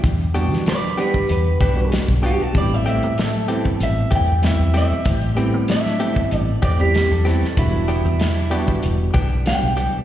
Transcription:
0.04 fingered electric bass E2, kick, closed hi-hat
0.20 closed hi-hat
0.34 clean electric guitar E3 B3 D4 G4, tine electric piano G3 B3 D4 F#4, closed hi-hat
0.52 fingered electric bass E3, snare
0.66 clean electric guitar B4 D5, snare, closed hi-hat
0.96 clean electric guitar E3 B3 D4 G4, tine electric piano G3 B3 D4 F#5, closed hi-hat
1.01 clean electric guitar B4
1.14 kick
1.29 fingered electric bass E2, clean electric guitar B4, closed hi-hat
1.60 fingered electric bass B1, clean electric guitar E3 B3 D4 G4, kick, closed hi-hat
1.75 tine electric piano G3 B3 D4 F#4, closed hi-hat
1.92 snare, closed hi-hat
2.08 fingered electric bass B1, kick
2.21 clean electric guitar E3 B3 D4 G4, tine electric piano G3 B3 D4 F#4, closed hi-hat
2.26 clean electric guitar G4
2.40 clean electric guitar A4, muted fingered electric bass stroke, closed hi-hat
2.53 fingered electric bass A1, tine electric piano G3 B3 C4 E4, string section A3 E4 G4, kick, closed hi-hat
2.58 clean electric guitar D5
2.74 clean electric guitar E5
2.86 clean electric guitar E3 A3 C4 G4 E5, closed hi-hat
3.03 fingered electric bass A2, closed hi-hat
3.17 string section A3 A4, snare, closed hi-hat
3.34 closed hi-hat
3.48 clean electric guitar E3 A3 C4 G4, tine electric piano G3 B3 C4 E4, closed hi-hat
3.65 kick
3.80 fingered electric bass A1, clean electric guitar E5, closed hi-hat
4.11 fingered electric bass E2, clean electric guitar E3 A3 C4 G4, kick, closed hi-hat
4.15 clean electric guitar G5
4.42 tine electric piano G3 B3 C4 E4, snare, closed hi-hat
4.47 clean electric guitar E5
4.59 fingered electric bass E2
4.74 clean electric guitar E3 A3 C4 G4 E5, snare, closed hi-hat
4.92 muted fingered electric bass stroke
5.05 fingered electric bass A1, string section A3 C4 G4, kick, closed hi-hat
5.21 closed hi-hat
5.35 clean electric guitar E3 A3 C4 G4, tine electric piano G3 B3 C4 E4, closed hi-hat
5.54 fingered electric bass A2
5.68 string section A3 D4, clean electric guitar E5, snare, closed hi-hat
5.86 snare
5.99 clean electric guitar E3 A3 C4 G4, tine electric piano G3 B3 C4 E4, closed hi-hat
6.16 kick
6.31 fingered electric bass A1, closed hi-hat
6.37 clean electric guitar D5
6.62 fingered electric bass E2, clean electric guitar E3 A3 C4 G4 D5, kick, closed hi-hat
6.79 tine electric piano G3 B3 C4 E4, clean electric guitar G4, closed hi-hat
6.94 snare, closed hi-hat
7.11 fingered electric bass E2, clean electric guitar A4
7.24 clean electric guitar E3 A3 C4 G4, tine electric piano G3 B3 C4 E4, snare, closed hi-hat
7.42 muted fingered electric bass stroke, snare, closed hi-hat
7.57 fingered electric bass E1, tine electric piano G3 B3 D4 F#4, string section G3 D4 E4, clean electric guitar E4, kick, closed hi-hat
7.88 clean electric guitar E3 B3 D4 G4, closed hi-hat
8.05 fingered electric bass E2, closed hi-hat
8.20 string section G3 D4 E4, snare, closed hi-hat
8.37 closed hi-hat
8.50 clean electric guitar E3 B3 D4 G4, tine electric piano G3 B3 D4 F#4, closed hi-hat
8.68 kick
8.83 fingered electric bass E1, closed hi-hat
9.14 fingered electric bass B1, clean electric guitar E3 B3 D4 G4, kick, closed hi-hat
9.45 tine electric piano F#3 G3 B3 D4, clean electric guitar G5, snare, closed hi-hat
9.63 fingered electric bass B1
9.77 clean electric guitar E3 B3 D4 G4, closed hi-hat
9.94 muted fingered electric bass stroke

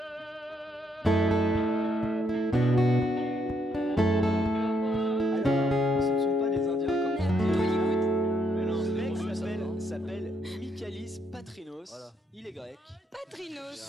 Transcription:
1.05 steel-string acoustic guitar F#2 A3 E4 A4
1.31 steel-string acoustic guitar A4
1.55 muted steel-string acoustic guitar stroke
2.03 muted steel-string acoustic guitar stroke
2.29 steel-string acoustic guitar E4
2.53 steel-string acoustic guitar B2 B3 D4 F#4
2.78 steel-string acoustic guitar F#4
3.02 muted steel-string acoustic guitar stroke
3.49 muted steel-string acoustic guitar stroke
3.75 steel-string acoustic guitar D4
3.97 steel-string acoustic guitar F#2 A3 E4 A4
4.23 steel-string acoustic guitar A4
4.46 muted steel-string acoustic guitar stroke
4.94 muted steel-string acoustic guitar stroke
5.20 steel-string acoustic guitar E4
5.45 steel-string acoustic guitar C#3 C#4 F4 G#4
5.71 steel-string acoustic guitar G#4
5.99 muted steel-string acoustic guitar stroke
6.56 muted steel-string acoustic guitar stroke
6.88 steel-string acoustic guitar F4
7.19 steel-string acoustic guitar F#2
7.29 steel-string acoustic guitar F#3
7.39 steel-string acoustic guitar A3
7.49 steel-string acoustic guitar E4
7.59 steel-string acoustic guitar A4

